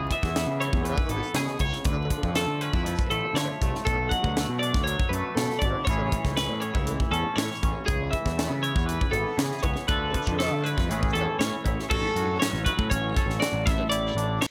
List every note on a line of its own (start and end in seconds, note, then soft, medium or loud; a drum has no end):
0.00 0.10 E3 medium
0.00 0.34 B3 medium
0.00 0.59 E4 medium
0.00 0.10 G#4 medium
0.00 1.84 G#4 medium
0.10 0.83 E3 medium
0.10 0.60 E5 medium
0.10 kick medium
0.10 closed hi-hat medium
0.23 0.44 E2 loud
0.23 kick medium
0.23 snare soft
0.35 1.10 B3 medium
0.35 snare medium
0.35 closed hi-hat medium
0.47 0.68 C#3 medium
0.59 1.82 E4 medium
0.59 0.85 C#5 medium
0.59 closed hi-hat medium
0.73 0.94 E2 medium
0.73 kick medium
0.83 2.09 E3 medium
0.83 1.10 B4 medium
0.83 closed hi-hat medium
0.98 kick medium
1.09 1.20 G#1 medium
1.09 1.82 B3 medium
1.09 1.35 A4 medium
1.09 closed hi-hat medium
1.34 1.59 B2 medium
1.34 1.45 C#3 medium
1.34 1.61 G#4 medium
1.34 snare medium
1.34 closed hi-hat medium
1.47 snare soft
1.59 1.71 C#2 medium
1.59 1.84 C#3 medium
1.59 1.86 C#5 medium
1.59 kick medium
1.59 closed hi-hat medium
1.73 snare soft
1.84 2.07 D2 medium
1.84 3.82 D3 medium
1.84 2.35 B4 medium
1.84 kick loud
1.84 closed hi-hat medium
2.10 2.84 F3 medium
2.10 kick medium
2.10 closed hi-hat medium
2.23 2.44 F2 medium
2.23 kick medium
2.35 3.11 A3 medium
2.35 2.61 A4 medium
2.35 snare medium
2.35 closed hi-hat medium
2.47 2.69 D3 medium
2.61 2.73 C#4 medium
2.61 3.10 B4 medium
2.61 closed hi-hat medium
2.73 2.95 F2 medium
2.73 3.86 E4 soft
2.73 kick medium
2.85 3.35 F3 medium
2.85 closed hi-hat medium
2.99 kick medium
3.10 3.21 A1 medium
3.10 3.62 A3 medium
3.10 3.35 A4 medium
3.10 closed hi-hat medium
3.34 3.45 D3 medium
3.34 3.83 F3 medium
3.34 3.85 C#5 medium
3.34 snare medium
3.34 closed hi-hat medium
3.62 3.72 C2 medium
3.62 4.36 A3 medium
3.62 kick medium
3.62 closed hi-hat medium
3.75 snare soft
3.85 4.08 B1 medium
3.85 5.36 B2 medium
3.85 4.10 A4 medium
3.85 kick loud
3.85 closed hi-hat medium
4.09 4.85 F#3 medium
4.09 4.59 F#5 medium
4.09 kick medium
4.09 closed hi-hat medium
4.24 4.45 D2 medium
4.24 kick medium
4.37 5.11 A3 medium
4.37 snare medium
4.37 closed hi-hat medium
4.49 4.70 B2 medium
4.59 5.84 D4 medium
4.59 4.83 D5 medium
4.59 closed hi-hat medium
4.73 4.95 D2 medium
4.73 kick medium
4.73 snare soft
4.84 5.84 F#3 medium
4.84 5.10 C#5 medium
4.84 closed hi-hat medium
5.00 kick medium
5.09 5.21 F#2 medium
5.09 5.35 B4 medium
5.09 closed hi-hat medium
5.13 5.88 A3 medium
5.35 5.47 B2 medium
5.35 5.62 C#3 medium
5.35 5.61 A4 medium
5.35 snare medium
5.35 closed hi-hat medium
5.50 snare soft
5.59 5.73 G#1 medium
5.59 5.87 B2 medium
5.59 5.84 D5 medium
5.59 kick medium
5.59 closed hi-hat medium
5.85 6.08 A1 loud
5.85 7.85 A2 medium
5.85 6.13 E3 medium
5.85 6.36 C#5 medium
5.85 kick medium
5.85 closed hi-hat medium
5.89 6.38 C#4 medium
5.89 6.61 E4 medium
5.89 7.87 G#4 medium
6.12 6.85 E3 medium
6.12 kick medium
6.12 closed hi-hat medium
6.25 6.46 C#2 medium
6.25 kick medium
6.25 snare soft
6.37 6.61 C#4 medium
6.37 6.60 B4 medium
6.37 snare medium
6.37 closed hi-hat medium
6.48 6.70 A2 medium
6.60 6.74 C#4 medium
6.60 7.11 C#5 medium
6.60 closed hi-hat medium
6.74 6.96 C#2 medium
6.74 7.87 E4 soft
6.74 kick medium
6.86 7.36 E3 medium
6.86 closed hi-hat medium
7.00 kick medium
7.11 7.23 E2 medium
7.11 7.62 C#4 medium
7.11 7.36 A4 medium
7.11 closed hi-hat medium
7.36 7.48 A2 medium
7.36 8.10 E3 medium
7.36 7.87 C#5 medium
7.36 snare loud
7.36 closed hi-hat medium
7.51 snare soft
7.63 7.73 A1 medium
7.63 7.85 C#4 medium
7.63 kick medium
7.63 closed hi-hat medium
7.86 8.09 C#2 medium
7.86 8.12 C#3 medium
7.86 8.12 G#4 medium
7.86 kick medium
7.86 closed hi-hat medium
8.11 8.85 E3 medium
8.11 8.62 E5 medium
8.11 kick medium
8.11 closed hi-hat medium
8.25 8.47 E2 medium
8.25 kick medium
8.25 snare soft
8.37 8.48 A3 medium
8.37 snare loud
8.37 closed hi-hat medium
8.48 8.72 C#3 medium
8.48 9.10 B3 soft
8.61 9.85 E4 medium
8.61 8.86 C#5 medium
8.61 closed hi-hat medium
8.76 8.97 E2 medium
8.76 kick medium
8.86 9.36 E3 medium
8.86 9.12 B4 medium
8.86 closed hi-hat medium
9.01 kick medium
9.11 9.24 G#1 medium
9.11 9.62 B3 medium
9.11 9.38 A4 medium
9.11 closed hi-hat medium
9.37 9.49 C#3 medium
9.37 9.88 E3 medium
9.37 9.63 G#4 medium
9.37 snare loud
9.37 closed hi-hat medium
9.52 snare soft
9.63 9.74 C#2 medium
9.63 9.86 B3 medium
9.63 9.88 C#5 medium
9.63 kick medium
9.63 closed hi-hat medium
9.76 snare soft
9.87 10.11 D2 loud
9.87 10.86 D3 medium
9.87 10.12 F3 medium
9.87 10.38 A3 soft
9.87 10.64 E4 medium
9.87 10.88 A4 medium
9.87 10.38 B4 medium
9.87 kick loud
9.87 closed hi-hat medium
10.14 10.87 F3 medium
10.14 kick medium
10.14 closed hi-hat medium
10.27 10.49 F2 medium
10.27 kick medium
10.39 10.90 A3 medium
10.39 10.64 A4 medium
10.39 snare loud
10.39 closed hi-hat medium
10.51 10.73 D3 medium
10.64 10.87 E4 medium
10.64 11.13 B4 medium
10.64 closed hi-hat medium
10.77 10.88 F2 medium
10.77 kick medium
10.77 snare soft
10.89 11.12 A1 medium
10.89 11.87 A2 medium
10.89 11.13 E3 medium
10.89 11.39 C#4 medium
10.89 11.64 E4 medium
10.89 11.89 G#4 medium
10.89 closed hi-hat medium
11.03 kick medium
11.13 11.25 E2 medium
11.13 11.90 E3 medium
11.13 11.39 A4 medium
11.13 closed hi-hat medium
11.39 11.51 A2 medium
11.39 11.88 C#4 soft
11.39 11.90 C#5 medium
11.39 snare loud
11.39 closed hi-hat medium
11.65 11.76 A1 medium
11.65 11.88 E4 medium
11.65 kick medium
11.65 closed hi-hat medium
11.80 snare soft
11.90 12.02 A1 loud
11.90 13.65 A2 medium
11.90 12.64 F#3 medium
11.90 12.40 C#4 medium
11.90 12.15 F#4 medium
11.90 12.39 A4 medium
11.90 13.17 A4 medium
11.90 kick loud
11.90 crash loud
12.15 12.37 F#2 medium
12.15 13.39 F#4 medium
12.15 closed hi-hat medium
12.40 12.90 C#4 medium
12.40 12.64 C#5 medium
12.40 snare loud
12.40 closed hi-hat medium
12.53 12.64 A1 medium
12.53 snare soft
12.65 13.63 F#3 medium
12.65 12.90 B4 medium
12.65 kick medium
12.65 closed hi-hat medium
12.78 12.89 A2 medium
12.78 kick medium
12.90 13.13 A1 medium
12.90 13.63 C#4 medium
12.90 13.39 C#5 medium
12.90 kick medium
12.90 closed hi-hat loud
13.16 14.46 A4 medium
13.16 kick medium
13.16 closed hi-hat medium
13.26 13.38 A1 medium
13.26 snare soft
13.40 13.63 F#4 medium
13.40 13.66 D5 medium
13.40 snare loud
13.40 closed hi-hat medium
13.53 13.64 A1 loud
13.65 14.10 A1 loud
13.65 14.46 A2 medium
13.65 13.89 E5 medium
13.65 kick loud
13.65 snare soft
13.65 closed hi-hat medium
13.90 14.46 E4 medium
13.90 14.41 D5 medium
13.90 closed hi-hat loud
14.15 14.37 A1 medium
14.15 14.46 D4 medium
14.15 closed hi-hat medium
14.41 14.46 E3 medium
14.41 14.46 C#5 medium
14.41 snare loud
14.41 closed hi-hat medium